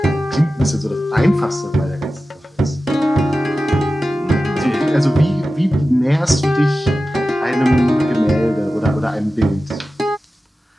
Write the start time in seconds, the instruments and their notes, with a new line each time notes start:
Already playing: qanun C5
0.03 qanun G4, clarinet G4, darbuka dum, frame drum
0.32 darbuka tek, frame drum
0.60 darbuka dum, frame drum
0.89 clarinet G4, darbuka ka
1.17 clarinet F4, qanun F4, darbuka dum, frame drum
1.74 darbuka dum, frame drum
2.02 darbuka tek, frame drum
2.16 darbuka ka
2.30 darbuka tek
2.44 darbuka ka
2.59 darbuka dum, frame drum
2.87 qanun C#4 D#4, darbuka tek, frame drum
2.93 qanun C#4
3.02 qanun D#4
3.16 qanun F4, darbuka dum, frame drum
3.33 qanun G4
3.45 qanun G#4
3.57 qanun G4
3.68 qanun G#4
3.72 frame drum, darbuka dum
3.81 qanun G4
4.02 qanun F4
4.29 qanun G4 G#4, darbuka dum, frame drum
4.45 qanun G#4
4.56 qanun G4, darbuka tek, frame drum
4.74 qanun F4
4.81 qanun D#4
4.88 qanun F4
5.15 darbuka dum, frame drum
5.43 darbuka tek, frame drum
5.71 darbuka dum, frame drum
6.29 darbuka dum, frame drum
6.43 qanun G4
6.86 qanun G#4, darbuka dum, frame drum
7.14 qanun G4, darbuka tek, frame drum
7.29 qanun F4
7.53 qanun G#4
7.66 qanun G4
7.71 darbuka dum, frame drum
7.78 qanun F4
7.88 qanun D#4
7.99 qanun F4, darbuka tek, frame drum
8.15 qanun D#4
8.27 qanun F4, darbuka dum, frame drum
8.85 darbuka dum, frame drum
9.41 darbuka dum, frame drum
9.70 darbuka tek, frame drum
10.00 qanun G#4